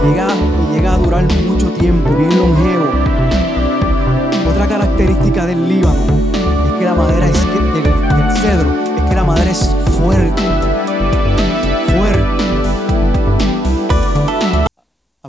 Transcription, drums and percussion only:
0.29 snare
0.79 kick
1.04 kick
1.30 snare
1.80 kick
2.31 snare
3.06 kick
3.31 snare
3.82 kick
4.32 snare
4.82 kick
5.07 kick
5.83 kick, crash
6.08 kick
6.34 snare
7.09 kick
7.35 snare
7.85 kick, closed hi-hat
8.10 kick, closed hi-hat
8.35 snare, closed hi-hat
8.61 closed hi-hat
8.86 closed hi-hat
9.11 kick, closed hi-hat
9.36 snare, closed hi-hat
9.61 kick, closed hi-hat
9.87 kick, closed hi-hat
10.12 kick, closed hi-hat
10.37 snare, closed hi-hat
10.62 closed hi-hat
10.87 closed hi-hat
11.13 kick, closed hi-hat
11.38 snare, closed hi-hat
11.63 closed hi-hat
11.88 kick, closed hi-hat
12.14 kick, closed hi-hat
12.39 snare, closed hi-hat
12.64 open hi-hat
12.89 kick, closed hi-hat
13.14 kick, closed hi-hat
13.39 snare, closed hi-hat
13.65 open hi-hat
13.90 kick, closed hi-hat, crash
14.03 closed hi-hat
14.16 closed hi-hat
14.28 closed hi-hat
14.41 snare, closed hi-hat
14.53 closed hi-hat

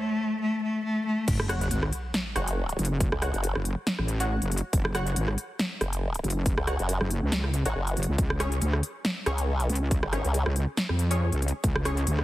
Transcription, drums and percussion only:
1.28 kick, closed hi-hat, crash
1.40 cross-stick
1.49 cross-stick, closed hi-hat
1.61 closed hi-hat
1.71 closed hi-hat
1.83 cross-stick
1.93 closed hi-hat
2.14 snare, closed hi-hat
2.36 cross-stick, closed hi-hat
2.48 closed hi-hat
2.69 closed hi-hat
2.79 closed hi-hat
2.85 closed hi-hat
3.00 kick, closed hi-hat
3.12 cross-stick
3.22 cross-stick, closed hi-hat
3.34 closed hi-hat
3.44 closed hi-hat
3.55 cross-stick
3.65 closed hi-hat
3.87 snare, closed hi-hat
3.99 cross-stick
4.08 closed hi-hat
4.20 closed hi-hat
4.42 closed hi-hat
4.52 closed hi-hat
4.57 closed hi-hat
4.73 kick, closed hi-hat
4.85 cross-stick
4.95 cross-stick, closed hi-hat
5.07 closed hi-hat
5.16 closed hi-hat
5.28 cross-stick
5.38 closed hi-hat
5.59 snare, closed hi-hat
5.81 cross-stick, closed hi-hat
5.93 closed hi-hat
6.14 closed hi-hat
6.24 closed hi-hat
6.30 closed hi-hat
6.46 kick, closed hi-hat
6.58 cross-stick
6.67 cross-stick, closed hi-hat
6.79 closed hi-hat
6.89 closed hi-hat
7.01 cross-stick
7.10 closed hi-hat
7.32 snare, closed hi-hat
7.44 cross-stick
7.54 closed hi-hat
7.65 closed hi-hat
7.87 closed hi-hat
7.97 closed hi-hat
8.03 closed hi-hat
8.18 kick, closed hi-hat
8.30 cross-stick
8.40 cross-stick, closed hi-hat
8.52 closed hi-hat
8.62 closed hi-hat
8.73 cross-stick
8.83 closed hi-hat
9.05 snare, closed hi-hat
9.26 cross-stick, closed hi-hat
9.38 closed hi-hat
9.60 closed hi-hat
9.69 closed hi-hat
9.75 closed hi-hat
9.91 kick, closed hi-hat
10.03 cross-stick
10.13 cross-stick, closed hi-hat
10.24 closed hi-hat
10.34 closed hi-hat
10.46 cross-stick
10.56 closed hi-hat
10.77 snare, closed hi-hat
10.89 cross-stick
10.99 closed hi-hat
11.11 closed hi-hat
11.32 closed hi-hat
11.42 closed hi-hat
11.48 closed hi-hat
11.64 kick, closed hi-hat
11.76 cross-stick
11.85 cross-stick, closed hi-hat
11.97 closed hi-hat
12.07 closed hi-hat
12.19 cross-stick

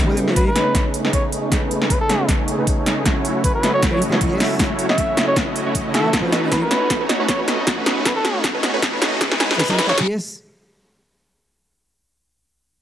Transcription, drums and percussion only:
0.17 closed hi-hat
0.28 snare
0.36 kick, closed hi-hat
0.56 snare, closed hi-hat
0.75 kick, snare, closed hi-hat
0.94 closed hi-hat
1.05 snare
1.13 kick, closed hi-hat
1.32 closed hi-hat
1.52 kick, snare, closed hi-hat
1.71 closed hi-hat
1.82 snare
1.90 kick, closed hi-hat
2.09 snare, closed hi-hat
2.29 kick, snare, closed hi-hat
2.48 closed hi-hat
2.67 kick, closed hi-hat
2.86 snare, closed hi-hat
3.06 kick, snare, closed hi-hat
3.25 closed hi-hat
3.44 kick, closed hi-hat
3.63 snare, closed hi-hat
3.82 kick, snare, closed hi-hat
4.02 closed hi-hat
4.12 snare
4.21 kick, closed hi-hat
4.40 snare, closed hi-hat
4.59 kick, snare, closed hi-hat
4.79 closed hi-hat
4.89 snare
4.98 kick, closed hi-hat
5.17 snare, closed hi-hat
5.36 kick, snare, closed hi-hat
5.56 closed hi-hat
5.75 kick, closed hi-hat
5.94 snare, closed hi-hat
6.13 kick, snare, closed hi-hat
6.32 snare, closed hi-hat
6.52 kick, snare, closed hi-hat
6.71 snare, closed hi-hat
6.90 kick, snare, closed hi-hat
7.09 snare, closed hi-hat
7.28 kick, snare, closed hi-hat
7.48 snare, closed hi-hat
7.67 kick, snare, closed hi-hat
7.86 snare, closed hi-hat
8.05 kick, snare, closed hi-hat
8.25 snare, closed hi-hat
8.44 kick, snare, closed hi-hat
8.63 snare, closed hi-hat
8.82 kick, snare, closed hi-hat
9.02 snare, closed hi-hat
9.21 kick, snare, closed hi-hat
9.32 snare
9.40 snare, closed hi-hat
9.51 snare
9.59 kick, snare, closed hi-hat
9.70 snare
9.79 snare, closed hi-hat
9.89 snare
9.98 kick, snare, closed hi-hat

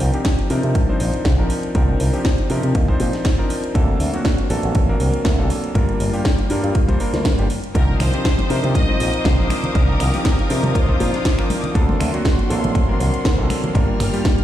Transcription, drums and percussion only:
0.00 open hi-hat
0.14 closed hi-hat
0.25 kick, snare, closed hi-hat
0.39 closed hi-hat
0.50 open hi-hat
0.63 closed hi-hat
0.75 kick, closed hi-hat
1.00 open hi-hat
1.14 closed hi-hat
1.25 kick, snare, closed hi-hat
1.50 open hi-hat
1.63 closed hi-hat
1.75 kick, closed hi-hat
2.00 open hi-hat
2.14 open hi-hat
2.25 kick, snare, closed hi-hat
2.38 closed hi-hat
2.50 open hi-hat
2.63 closed hi-hat
2.75 kick, closed hi-hat
2.88 kick
3.00 open hi-hat
3.13 snare, closed hi-hat
3.25 kick, snare, closed hi-hat
3.50 open hi-hat
3.64 closed hi-hat
3.75 kick, closed hi-hat
4.00 open hi-hat
4.14 closed hi-hat
4.25 kick, snare, closed hi-hat
4.38 closed hi-hat
4.50 open hi-hat
4.63 closed hi-hat
4.75 kick, closed hi-hat
5.00 open hi-hat
5.14 closed hi-hat
5.25 kick, snare, closed hi-hat
5.50 open hi-hat
5.64 closed hi-hat
5.75 kick, closed hi-hat
5.89 closed hi-hat
6.00 open hi-hat
6.14 open hi-hat
6.25 kick, snare, closed hi-hat
6.38 closed hi-hat
6.50 open hi-hat
6.64 closed hi-hat
6.75 kick, closed hi-hat
6.88 kick, closed hi-hat
7.00 open hi-hat
7.14 snare, closed hi-hat
7.25 kick, snare, closed hi-hat
7.39 closed hi-hat
7.50 open hi-hat
7.64 closed hi-hat
7.75 kick, closed hi-hat
8.00 finger snap, open hi-hat, muted conga, low conga
8.14 closed hi-hat
8.25 kick, snare, closed hi-hat
8.38 closed hi-hat, muted conga
8.50 open hi-hat
8.63 closed hi-hat, high conga, low conga
8.75 kick, closed hi-hat
8.88 muted conga
9.00 open hi-hat
9.14 closed hi-hat
9.25 kick, snare, closed hi-hat, muted conga
9.50 finger snap, open hi-hat, high conga
9.63 closed hi-hat, low conga
9.75 kick, closed hi-hat, muted conga
10.00 finger snap, open hi-hat, low conga
10.14 open hi-hat, muted conga
10.25 kick, snare, closed hi-hat
10.39 closed hi-hat
10.50 open hi-hat
10.63 closed hi-hat, muted conga, high conga, low conga
10.75 kick, closed hi-hat
10.89 kick
11.00 open hi-hat, muted conga
11.14 snare, closed hi-hat
11.25 kick, snare, closed hi-hat
11.39 finger snap
11.50 open hi-hat, muted conga, high conga
11.63 closed hi-hat, low conga
11.75 kick, closed hi-hat
11.89 muted conga
12.00 finger snap, open hi-hat, low conga
12.14 closed hi-hat
12.25 kick, snare, closed hi-hat
12.38 closed hi-hat, muted conga
12.50 open hi-hat
12.63 closed hi-hat, high conga, low conga
12.75 kick, closed hi-hat, muted conga
13.00 open hi-hat
13.14 closed hi-hat
13.25 kick, snare, closed hi-hat, muted conga
13.50 finger snap, open hi-hat, high conga
13.64 closed hi-hat, muted conga, low conga
13.75 kick, closed hi-hat
14.00 finger snap, open hi-hat, low conga
14.14 open hi-hat, muted conga
14.25 kick, snare, closed hi-hat
14.38 closed hi-hat

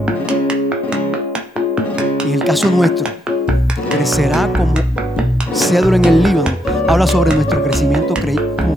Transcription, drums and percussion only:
0.29 clap
0.50 clap
0.92 clap
1.35 clap
1.98 clap
2.20 clap
2.63 clap
3.06 clap
3.70 clap
3.91 clap
4.34 clap
4.76 clap
5.41 clap
5.62 clap
6.04 clap
6.46 clap
7.09 clap
7.31 clap
7.73 clap
8.16 clap

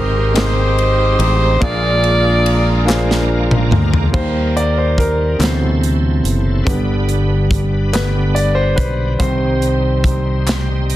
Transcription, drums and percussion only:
0.35 snare, clap, ride
0.79 ride
1.20 ride
1.62 kick, ride
2.04 ride
2.46 ride
2.89 snare, clap
3.11 snare
3.51 mid tom
3.72 mid tom
3.94 floor tom
4.14 kick, crash
4.57 closed hi-hat
4.98 kick, closed hi-hat
5.41 snare, clap, closed hi-hat
5.83 closed hi-hat
6.25 closed hi-hat
6.67 kick, closed hi-hat
7.09 closed hi-hat
7.51 kick, closed hi-hat
7.93 snare, clap, closed hi-hat
8.36 closed hi-hat
8.78 kick, closed hi-hat
9.20 kick, closed hi-hat
9.62 closed hi-hat
10.04 kick, closed hi-hat
10.47 snare, clap, closed hi-hat
10.90 closed hi-hat

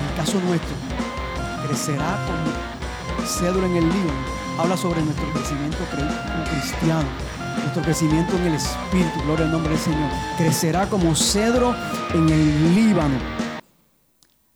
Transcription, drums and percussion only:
0.09 kick
0.27 snare, open hi-hat
0.46 snare
0.63 kick, open hi-hat
0.90 kick
0.99 snare, open hi-hat
1.17 kick
1.36 kick, open hi-hat
1.73 snare, open hi-hat
2.00 kick
2.09 kick, open hi-hat
2.27 kick
2.46 snare, open hi-hat
2.55 kick
2.82 kick, open hi-hat
3.09 kick
3.18 snare, open hi-hat
3.36 kick
3.54 kick, open hi-hat
3.82 kick
3.90 snare, open hi-hat
4.09 kick
4.27 kick, open hi-hat
4.63 snare, open hi-hat
4.91 kick
4.99 kick, open hi-hat
5.18 kick
5.35 snare, open hi-hat
5.45 kick
5.71 kick, open hi-hat
6.00 kick
6.09 snare, open hi-hat
6.28 kick
6.46 kick, crash
6.73 kick
6.83 snare, open hi-hat
7.01 kick
7.20 kick, open hi-hat
7.57 snare, open hi-hat
7.84 kick
7.93 kick, open hi-hat
8.10 kick
8.28 snare, open hi-hat
8.37 kick
8.65 kick, open hi-hat
8.92 kick
9.00 snare, open hi-hat
9.19 kick
9.37 kick, open hi-hat
9.65 kick
9.74 snare, open hi-hat
9.92 kick
10.11 kick, open hi-hat
10.47 snare, open hi-hat
10.74 kick
10.83 kick, open hi-hat
11.01 kick
11.20 snare, open hi-hat
11.29 kick
11.56 kick, open hi-hat
11.93 snare
12.10 floor tom
12.28 kick, crash
12.47 kick
12.64 snare, crash
13.01 kick, crash
13.20 kick
13.39 snare, crash

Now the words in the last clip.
en el caso nuestro, crecerá como cedro en el Líbano. Habla sobre nuestro crecimiento como cristiano nuestro crecimiento en el Espíritu, gloria al nombre del Señor, crecerá como cedro en el Líbano.